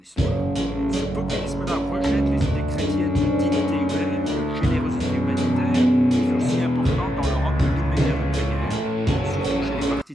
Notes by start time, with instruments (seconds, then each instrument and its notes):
0.17 fingered electric bass F#1, distorted electric guitar F#2 C#3 F#3, kick, closed hi-hat
0.56 fingered electric bass A1, closed hi-hat
0.92 distorted electric guitar F#2 C#3 F#3, closed hi-hat
1.28 distorted electric guitar F#2 C#3 F#3, closed hi-hat
1.66 distorted electric guitar F#2 C#3 F#3, closed hi-hat
2.04 fingered electric bass C#2, closed hi-hat
2.40 fingered electric bass D2, distorted electric guitar D3 A3 D4, kick, closed hi-hat
2.77 fingered electric bass F#2, closed hi-hat
3.14 distorted electric guitar D3 A3 D4, kick, closed hi-hat
3.51 distorted electric guitar D3 A3 D4, closed hi-hat
3.88 distorted electric guitar D3 A3 D4, closed hi-hat
4.26 fingered electric bass D2, closed hi-hat
4.62 distorted electric guitar E2 B2 E3, fingered electric bass E2, kick, closed hi-hat
5.00 fingered electric bass F#2, closed hi-hat
5.36 distorted electric guitar E2 B2 E3, closed hi-hat
5.73 distorted electric guitar E2 B2 E3, closed hi-hat
6.11 distorted electric guitar E2 B2 E3, closed hi-hat
6.48 fingered electric bass E3, closed hi-hat
6.85 fingered electric bass A1, distorted electric guitar A2 E3 A3, kick, closed hi-hat
7.21 fingered electric bass C#2, closed hi-hat
7.58 distorted electric guitar A2 E3 A3, kick, closed hi-hat
7.96 distorted electric guitar A2 E3 A3, snare, closed hi-hat
8.32 distorted electric guitar A2 E3 A3, closed hi-hat
8.70 fingered electric bass A2, closed hi-hat
9.06 fingered electric bass F#1, distorted electric guitar F#2 C#3 F#3, tonewheel organ C#4 F#4 A4, kick, closed hi-hat
9.44 fingered electric bass A1, closed hi-hat
9.80 distorted electric guitar F#2 C#3 F#3, closed hi-hat